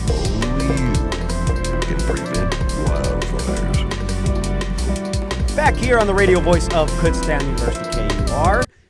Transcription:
0.05 D1 F3 C4 D4 E4, kick, closed hi-hat, crash
0.10 C5
0.17 tambourine
0.25 kick, closed hi-hat, tambourine, high bongo
0.41 D5, snare, closed hi-hat, high bongo
0.51 high conga
0.60 A1, cross-stick, open hi-hat, tambourine
0.68 F3 D4 E4 C5, high bongo, high conga
0.77 E1 A4, cross-stick, closed hi-hat
0.86 high bongo
0.95 kick, closed hi-hat, tambourine
1.12 snare, closed hi-hat, high bongo, high conga
1.21 cross-stick, tambourine
1.29 C5, cross-stick, open hi-hat, tambourine, high bongo
1.45 F3 D4 E4, kick, closed hi-hat
1.49 C5
1.55 tambourine, high bongo
1.64 closed hi-hat, tambourine
1.73 high bongo
1.82 B4, snare, closed hi-hat
1.90 high conga
1.99 A1, open hi-hat, tambourine, high bongo
2.07 F3 D4 E4 C5, high conga
2.16 A4, closed hi-hat, high bongo
2.25 D5, tambourine
2.34 D1, closed hi-hat, tambourine
2.43 high bongo
2.52 C5, snare, closed hi-hat
2.61 kick, cross-stick, tambourine, high bongo
2.69 open hi-hat, tambourine
2.78 A1
2.84 E1 G3 E4 F#4 B4 D5, kick, closed hi-hat, high bongo
2.88 D5
2.96 tambourine
3.04 kick, closed hi-hat, tambourine, high bongo
3.22 snare, closed hi-hat
3.30 high bongo, high conga
3.39 B1, cross-stick, open hi-hat, tambourine
3.47 G3 E4 F#4 D5, high bongo, high conga
3.56 F#1, cross-stick, closed hi-hat
3.73 kick, closed hi-hat, tambourine, high bongo
3.91 snare, closed hi-hat, high bongo, high conga
4.00 cross-stick, tambourine
4.09 cross-stick, open hi-hat, tambourine
4.18 high bongo
4.24 G3 E4 F#4, kick, closed hi-hat
4.28 D5
4.35 tambourine, high bongo
4.44 closed hi-hat, tambourine
4.61 snare, closed hi-hat, high bongo
4.70 high conga
4.78 B1, open hi-hat, tambourine, high bongo
4.86 G3 E4 F#4 D5, high conga
4.96 closed hi-hat
5.05 tambourine, high bongo
5.13 kick, closed hi-hat, tambourine
5.22 high bongo
5.31 B1, snare, closed hi-hat
5.40 kick, cross-stick, tambourine
5.48 G1, open hi-hat, tambourine, high bongo
5.64 D1 F3 C4 D4 E4, kick, closed hi-hat
5.68 C5
5.75 tambourine
5.83 kick, closed hi-hat, tambourine, high bongo
6.00 D5, snare, closed hi-hat, high bongo
6.09 high conga
6.18 A1, cross-stick, open hi-hat, tambourine
6.26 F3 D4 E4 C5, high bongo, high conga
6.35 E1 A4, cross-stick, closed hi-hat
6.44 high bongo
6.53 kick, closed hi-hat, tambourine
6.70 snare, closed hi-hat, high bongo, high conga
6.80 cross-stick, tambourine
6.88 C5, cross-stick, open hi-hat, tambourine, high bongo
7.03 F3 D4 E4 B4, kick, closed hi-hat
7.07 C4
7.14 tambourine, high bongo
7.23 closed hi-hat, tambourine
7.31 high bongo
7.40 A4, snare, closed hi-hat
7.49 high conga
7.57 A1, open hi-hat, tambourine, high bongo
7.65 F3 D4 E4 C5, high conga
7.75 E5, closed hi-hat, high bongo
7.84 tambourine
7.92 D1, closed hi-hat, tambourine
8.01 high bongo
8.10 snare, closed hi-hat
8.18 kick, cross-stick, tambourine, high bongo
8.27 D5, open hi-hat, tambourine
8.36 A1
8.43 E1 G3 E4 F#4 D5, kick, closed hi-hat, high bongo
8.47 D5
8.54 tambourine
8.61 high bongo

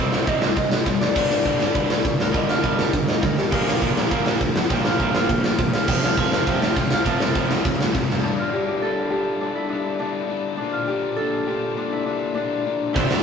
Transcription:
Already playing: C3 G3 C5 D#5
0.00 C2 C4
0.12 C2, snare
0.26 C2 C3 G3 C4 D#5, kick, ride
0.42 C2 C5, snare
0.56 C2 C3 G3 D#5, kick, ride
0.72 C2, snare
0.86 G1 C3 G3 C5, kick, ride
1.00 F1 D5, snare
1.15 G1 G2 D3 G3, kick, crash
1.30 G1, snare
1.45 G1 G2 D3 G3, kick, ride
1.60 G1, snare
1.75 G1 G2 D3 G3, kick, ride
1.90 snare
2.04 C2 G2 D3, kick, ride
2.20 D2 A#4, snare
2.34 G1 G2 D3 G3 D#5, kick, ride
2.49 G1 F5, snare
2.63 G1 G2 D3 G3, kick, ride
2.79 G1, snare
2.93 G1 G2 D3, kick, ride
3.08 G1 D#5, snare
3.22 D2 G2 D3 A#4, kick, snare
3.37 G1 G4, snare
3.51 A#1 A#2 F3 A#3 A#4, kick, crash
3.66 A#1, snare
3.81 A#1 A#2 F3 A#3, kick, ride
3.96 A#1, snare
4.11 A#1 A#2 F3 A#3, kick, ride
4.26 snare
4.40 D2 A#2 F3 A#3, kick, ride
4.54 F2, snare
4.69 A#1 A#2 F3 A#3 G5, kick, ride
4.85 A#1 F5, snare
4.99 A#1 A#2 F3 A#3 C5, kick, ride
5.15 A#1 F5, snare
5.28 A#1 A#2 F3 A#3 G5, kick, ride
5.44 A#1 F5, snare
5.58 F1 A#2 F3 A#3 C5, kick, ride
5.74 G1 F5, snare
5.87 F1 F2 C3 F3 G5, kick, crash
6.03 F1 F5, snare
6.17 F1 F2 C3 F3 C5, kick, ride
6.32 F1 F5, snare
6.47 F1 F2 C3 F3 G5, kick, ride
6.62 F5, snare
6.76 A1 F2 C3 F3 C5, kick, ride
6.91 C2 F5, snare
7.05 F1 F2 C3 F3 F5 A5, kick, ride
7.20 F1, snare
7.35 F1 F2 C3 F3, kick, ride
7.50 F1, snare
7.65 F1 F2 C3 F3, kick, ride
7.80 F1, snare
7.93 C2 F2 C3 F3, kick, ride
8.10 F1, snare
8.24 G2 D3 G3 B3 D4
8.39 F4
8.53 G2 D3 G3 B3 D4 G4
8.68 G4
8.82 G2 D3 G3 B3 D4 A4
9.10 G2 D3 G3 B3 D4 G4
9.41 G2 D3 G3 B3 D4
9.55 E4
9.69 G2 D3 G3 B3 D4
9.99 G2 D3 G3 B3 D4
10.30 G2 D3 G3 B3 D4
10.57 A#2 D3 F3 A#3 D4
10.61 D4
10.72 F4
10.87 A#2 D3 F3 A#3 D4 G4
11.16 A#2 D3 F3 A#3 D4 A4
11.47 A#2 D3 F3 A#3 D4 G4
11.77 A#2 D3 F3 A#3 D4
11.92 E4
12.05 A#2 D3 F3 A#3 D4
12.34 A#2 D3 F3 A#3 D4
12.66 A#2 D3 F3 A#3 D4
12.93 C2 C3 E3 G3 C4 E4, kick, crash
12.97 C5
13.11 F2, snare

